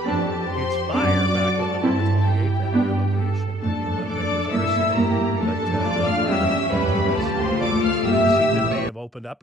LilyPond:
<<
  \new Staff \with { instrumentName = "Violin section" } { \time 4/4 \key g \mixolydian \tempo 4 = 135 a''4 c'''4 d'''4. a''8 | a''4 g''2 r4 | \key d \minor a''4 d'''4 e'''4 bes''4 | a''4 d'''8 f'''8 e'''4 b''4 |
a''8 c'''8 d'''8 f'''8 e'''4. cis'''8 | }
  \new Staff \with { instrumentName = "Violin section" } { \time 4/4 \key g \mixolydian a'4 c''4 d''4. a'8 | a'4 g'2 r4 | \key d \minor a'4 d''4 e''4 bes'4 | a'4 d''8 f''8 e''4 b'4 |
a'8 c''8 d''8 f''8 e''4. cis''8 | }
  \new Staff \with { instrumentName = "Cello section" } { \time 4/4 \key g \mixolydian g'2 fis'2 | e'4 e'4 g'4 a'4 | \key d \minor a'2. g'4 | a'4 f'4 g'4 g'4~ |
g'4 a'4 g'4 e'4 | }
  \new Staff \with { instrumentName = "Viola section" } { \time 4/4 \key g \mixolydian << { d'8 r4. d'8 r4. | e'8 r4. d'8 r4. | \key d \minor d'2 e'2 | d'2 cis'2 |
f'2 g'2 | } \\ { c'8 r4. c'8 r4. | c'8 r4. b8 r4. | a16 r16 a16 a16 a16 a16 a16 r16 bes16 bes16 bes16 r16 bes16 bes16 bes16 bes16 | a16 r16 a16 a16 a16 a16 a16 r16 g16 g16 g16 r16 g16 g16 g16 g16 |
a16 r16 a16 a16 a16 a16 a16 r16 bes16 bes16 bes16 r16 a16 a16 a16 a16 | } >> }
  \new Staff \with { instrumentName = "Double bass section" } { \clef bass \time 4/4 \key g \mixolydian f,8. r4 r16 fis,8. r4 r16 | g,8. r4 r16 g,8. r4 r16 | \key d \minor f,16 r16 f,16 f,16 f,16 f,16 f,16 r16 g,16 g,16 g,16 r16 g,16 g,16 g,16 g,16 | f,16 r16 f,16 f,16 f,16 f,16 f,16 r16 e,16 e,16 e,16 r16 e,16 e,16 e,16 e,16 |
d,16 r16 d,16 d,16 d,16 d,16 d,16 r16 g,,16 g,,16 g,,16 r16 a,,16 a,,16 a,,16 a,,16 | }
>>